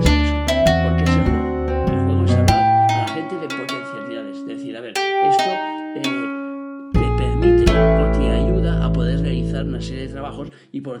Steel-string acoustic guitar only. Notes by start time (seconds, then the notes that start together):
0.06 D3 D4
0.47 C4
0.66 D3
1.07 D4
1.25 D3 F#4
1.68 C4
1.87 C3
2.28 B2
2.48 A2 E4
6.95 A#2 G#4
7.42 F4
7.66 A2 E3 C#4
7.72 E4 G4